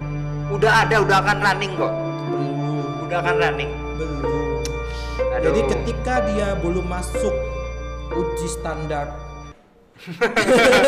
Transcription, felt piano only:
1.78 2.28 E4 medium
2.27 3.27 F4 medium
3.24 4.25 A4 medium
4.24 5.24 A#4 medium
5.19 6.21 C5 medium
6.16 7.19 D5 loud
7.14 8.17 C5 medium
8.11 9.52 A#4 medium

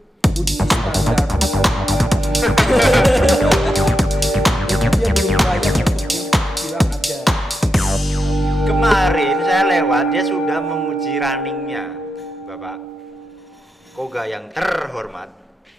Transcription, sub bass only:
0.24 0.52 G1 loud
0.59 0.67 G1 loud
0.94 1.23 G1 medium
1.30 1.44 D2 loud
1.53 1.81 G1 loud
1.88 2.03 G1 medium
2.12 2.40 G1 loud
2.47 2.54 G1 loud
2.82 3.10 G1 medium
3.17 3.32 D2 loud
3.41 3.69 G1 loud
3.76 3.91 G1 medium
3.99 4.27 G1 loud
4.34 4.42 G1 loud
4.69 4.98 G1 medium
5.05 5.19 D2 loud
5.28 5.56 G1 loud
5.63 5.78 G1 medium
7.74 9.11 G1 medium

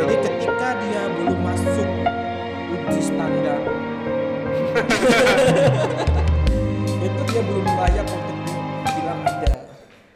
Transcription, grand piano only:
0.08 0.49 C5 medium
0.48 1.30 A#4 medium
1.27 2.83 F#2 soft
1.27 2.83 F3 soft
1.27 2.83 A#3 soft
1.27 1.68 F5 medium
1.66 2.08 C#5 medium
2.06 2.89 F5 medium
2.87 6.03 D#3 soft
2.87 6.04 G3 soft
2.87 6.04 C#4 soft
2.87 2.96 D#5 medium
3.27 3.64 C5 medium
3.67 4.04 A#4 medium
4.07 4.44 C5 medium
4.46 5.22 C5 medium
6.46 7.00 G#2 soft
6.46 7.00 G3 soft
6.46 7.01 C4 soft
6.46 7.70 C5 medium
7.66 8.42 G#5 medium
8.86 9.28 G5 medium
9.26 9.54 F5 medium

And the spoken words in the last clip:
Jadi ketika dia belum masuk uji standar itu dia belum layak untuk dibilang ada.